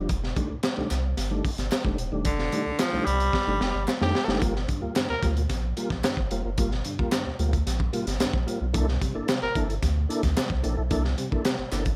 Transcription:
0.09 sub bass F1, kick, closed hi-hat
0.24 snare
0.36 tonewheel organ D#3 G3 A3 D4, kick, closed hi-hat
0.50 sub bass C2, tonewheel organ A3 D4
0.63 snare, clap, closed hi-hat
0.76 sub bass C2, tonewheel organ D#3 G3 A3 D4
0.90 sub bass C2, snare, clap, closed hi-hat
1.17 sub bass G1, snare, closed hi-hat
1.31 tonewheel organ D#3 G3 A3 D4
1.45 tonewheel organ A3 D4, kick, open hi-hat
1.58 sub bass G1, snare, closed hi-hat
1.72 snare, clap, closed hi-hat
1.85 sub bass F1, tonewheel organ D#3 G3 A3 D4, kick
1.98 sub bass D#1, closed hi-hat
2.12 sub bass E1, tonewheel organ D#3 G3 A3 D4
2.25 sub bass F1, tenor saxophone D3, kick, closed hi-hat
2.39 snare
2.52 tonewheel organ D#3 G3 A3 D4, closed hi-hat
2.66 sub bass C2, tonewheel organ A3 D4
2.79 tenor saxophone F3, snare, clap, closed hi-hat
2.92 sub bass C2, tonewheel organ D#3 G3 A3 D4
3.05 sub bass C2, tenor saxophone G3, closed hi-hat
3.20 closed hi-hat
3.33 kick, snare
3.47 sub bass G1, tonewheel organ D#3 G3 A3 D4
3.60 sub bass F1, tonewheel organ A3 D4, trombone G4, snare
3.75 sub bass G1
3.88 snare, clap
4.01 sub bass F2, tonewheel organ D#3 G3 A3 D4, trombone G4, snare
4.15 snare
4.28 sub bass F#1, tonewheel organ D#3 G3 A3 D4, snare
4.41 sub bass G1, tonewheel organ G3 A#3 F4, kick, closed hi-hat
4.56 snare
4.68 tonewheel organ G2 D3, kick, closed hi-hat
4.81 sub bass D2, tonewheel organ G3 A#3 F4
4.95 tonewheel organ G2 D3, snare, clap, closed hi-hat
5.10 sub bass D2, trombone A#4
5.22 sub bass D2, tonewheel organ G3 A#3 F4, kick, snare, closed hi-hat
5.36 tonewheel organ A#3 F4, closed hi-hat
5.49 sub bass A#1, kick, snare, closed hi-hat
5.77 tonewheel organ G3 A#3 F4, closed hi-hat
5.90 sub bass A#1, kick, snare
6.03 tonewheel organ G2 D3, snare, clap, closed hi-hat
6.17 sub bass G1, kick
6.31 sub bass F1, tonewheel organ G3 A#3 F4, closed hi-hat
6.45 sub bass F#1, tonewheel organ A#3 F4
6.58 sub bass G1, tonewheel organ G3 A#3 F4, kick, closed hi-hat
6.71 snare
6.84 tonewheel organ G2 D3, closed hi-hat
6.98 sub bass D2, tonewheel organ G3 A#3 F4, kick
7.11 tonewheel organ G2 D3, snare, clap, closed hi-hat
7.26 sub bass D2
7.39 sub bass D2, tonewheel organ G3 A#3 F4, closed hi-hat
7.52 tonewheel organ A#3 F4, kick, closed hi-hat
7.67 sub bass A#1, snare, closed hi-hat
7.80 kick
7.93 tonewheel organ G3 A#3 F4, closed hi-hat
8.07 sub bass G1, snare, closed hi-hat
8.20 sub bass A#1, tonewheel organ G2 D3, snare, clap, closed hi-hat
8.34 sub bass A#1, kick
8.46 tonewheel organ G3 A#3 F4, closed hi-hat
8.61 sub bass B1, tonewheel organ A#3 F4
8.73 sub bass C2, tonewheel organ A#3 D4 E4 A4, kick, closed hi-hat
8.89 snare
9.01 tonewheel organ C3 G3, kick, closed hi-hat
9.15 sub bass G1, tonewheel organ A#3 D4 E4 A4
9.28 tonewheel organ C3 G3, snare, clap, closed hi-hat
9.42 sub bass G1, trombone A#4
9.55 sub bass G1, tonewheel organ A#3 D4 E4 A4, kick, closed hi-hat
9.69 tonewheel organ E4 A4, closed hi-hat
9.82 sub bass D2, kick, snare, closed hi-hat
10.09 tonewheel organ A#3 D4 E4 A4, closed hi-hat
10.23 sub bass D2, kick, snare, closed hi-hat
10.36 tonewheel organ C3 G3, snare, clap, closed hi-hat
10.50 sub bass C2, kick
10.63 sub bass A#1, tonewheel organ A#3 D4 E4 A4, closed hi-hat
10.77 sub bass B1, tonewheel organ E4 A4
10.90 sub bass C2, tonewheel organ A#3 D4 E4 A4, kick, closed hi-hat
11.05 snare
11.18 tonewheel organ C3 G3, closed hi-hat
11.31 sub bass G1, tonewheel organ A#3 D4 E4 A4, kick
11.45 tonewheel organ C3 G3, snare, clap, closed hi-hat
11.58 sub bass G1
11.71 sub bass G1, tonewheel organ A#3 D4 E4 A4, snare, clap, closed hi-hat
11.85 tonewheel organ E4 A4, kick, closed hi-hat

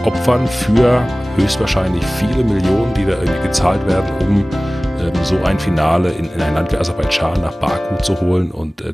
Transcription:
Already playing: grand piano C3 C4 F4 A4 C5 F5, steel-string acoustic guitar C4 F4 C5, violin section C5 C6
0.13 fingered electric bass F2, steel-string acoustic guitar A3 C4 F4 C5, grand piano C4 F4 A4 C5 F5, snare, tambourine
0.45 fingered electric bass B1, steel-string acoustic guitar C4 F4 C5, snare
0.61 snare
0.76 fingered electric bass C2, grand piano G2 C4 E4 G4 C5 E5, steel-string acoustic guitar C3 E3 G3 C4 E4 C5, violin section A4 A5, kick, closed hi-hat
1.08 fingered electric bass C2, steel-string acoustic guitar G3 C4 E4 C5, closed hi-hat
1.24 closed hi-hat
1.39 fingered electric bass C2, steel-string acoustic guitar G3 C4 E4 C5, grand piano C4 E4 G4 C5 D5, snare, closed hi-hat, tambourine
1.56 closed hi-hat
1.70 fingered electric bass C2, steel-string acoustic guitar G3 C4 E4 C5, kick, closed hi-hat
1.87 closed hi-hat
2.01 fingered electric bass C2, steel-string acoustic guitar C3 E3 G3 C4 E4 C5, grand piano C4 E4 G4 C5 E5, kick, closed hi-hat
2.33 fingered electric bass C2, steel-string acoustic guitar G3 C4 E4 C5, kick, closed hi-hat
2.48 closed hi-hat
2.63 fingered electric bass C2, steel-string acoustic guitar G3 C4 E4 C5, grand piano C4 E4 G4 C5 E5, violin section G4 G5, snare, closed hi-hat, tambourine
2.95 fingered electric bass B1, steel-string acoustic guitar G3 C4 E4 C5, kick, closed hi-hat
3.11 closed hi-hat
3.26 fingered electric bass C2, grand piano G2 C4 E4 G4 C5 D5, steel-string acoustic guitar C3 E3 G3 C4 E4 C5, kick, closed hi-hat
3.42 closed hi-hat
3.58 fingered electric bass C2, steel-string acoustic guitar G3 C4 E4 C5, kick, closed hi-hat
3.74 closed hi-hat
3.89 fingered electric bass C2, steel-string acoustic guitar G3 C4 E4 C5, grand piano C4 E4 G4 C5 E5, snare, closed hi-hat
4.05 closed hi-hat
4.20 fingered electric bass C2, steel-string acoustic guitar G3 C4 E4 C5, kick, closed hi-hat
4.36 closed hi-hat
4.51 fingered electric bass C2, steel-string acoustic guitar C3 E3 G3 C4 E4 C5, grand piano C4 E4 G4 C5 E5, closed hi-hat
4.83 fingered electric bass C2, steel-string acoustic guitar G3 C4 E4 C5, kick, closed hi-hat
4.98 closed hi-hat
5.14 fingered electric bass C2, steel-string acoustic guitar G3 C4 E4 C5, grand piano C4 E4 G4 C5 D5, snare, closed hi-hat
5.45 fingered electric bass D2, grand piano A2 D4 F4 A4 C5 D5, steel-string acoustic guitar C4 F4 C5, kick, closed hi-hat
5.61 closed hi-hat
5.77 closed hi-hat
5.93 closed hi-hat
6.09 closed hi-hat
6.24 closed hi-hat
6.39 grand piano D4 F4 A4 C5 D5, snare, closed hi-hat
6.56 closed hi-hat
6.70 kick, closed hi-hat
6.87 closed hi-hat
7.02 grand piano D4 F4 A4 C5 D5, kick, closed hi-hat
7.35 kick, closed hi-hat
7.51 closed hi-hat
7.67 grand piano D4 F4 A4 C5 D5, snare, closed hi-hat
7.99 kick, snare, closed hi-hat
8.16 closed hi-hat

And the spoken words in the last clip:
opfern für höchstwahrscheinlich viele Millionen, die da irgendwie gezahlt werden, um ähm, so ein Finale in, in ein Land wie Aserbaidschan nach Baku zu holen und äh,